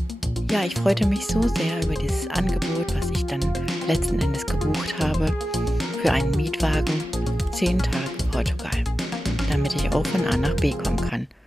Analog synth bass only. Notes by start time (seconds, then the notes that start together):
0.23 A#1
0.36 A#1
0.76 A#2
0.89 A#2
1.29 F1
1.42 F1
1.82 F1
1.95 F1
2.35 F1
2.49 F1
2.88 F1
3.02 F1
3.42 F1
3.55 F1
3.95 F1
4.08 F1
4.48 F1
4.61 F1
5.01 F1
5.14 F1
5.54 A#1
5.67 A#1
6.07 A#1
6.20 A#1
6.60 A#1
6.73 A#1
7.13 A#1
7.26 A#1
7.66 A#1
7.80 A#1
8.19 A#1
8.33 A#1
8.72 A#1
8.86 A#1
9.26 A#1
9.39 G#1
9.79 F1
9.92 F1
10.32 F1
10.45 F1
10.85 F1
10.98 F1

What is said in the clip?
ja, ich freute mich so sehr über dieses Angebot, was ich dann letzten Endes gebucht habe für einen Mietwagen zehn Tage Portugal, damit ich auch von A nach B kommen kann,